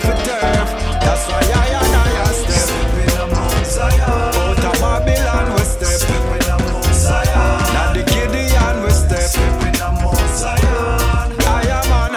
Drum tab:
CC |----------------|x---------------|----------------|----------------|
HH |xxoxxxoxxxoxxxox|xx-xxx-xxx-xxx-x|xx-xxx-xxx-xxx-x|xx-xxx-xxx-xxx-x|
SH |xxxxxxxxxxxxxxxx|----------------|----------------|----------------|
CP |----x-------x---|----x-------x---|----x-------x---|----x-------x---|
SD |----o-------o---|----o-------o---|----o-------o---|----o-------o---|
BD |o---o---o---o---|o---o---o---o---|o---o---o---o---|o---o---o---o---|

CC |----------------|----------------|
HH |xx-xxx-xxx-xxx-x|xx-xxx-xxx-xxx-x|
SH |----------------|----------------|
CP |----x-------x---|----x-------x---|
SD |----o-------o---|----o-------o---|
BD |o---o---o---o---|o---o---o---o---|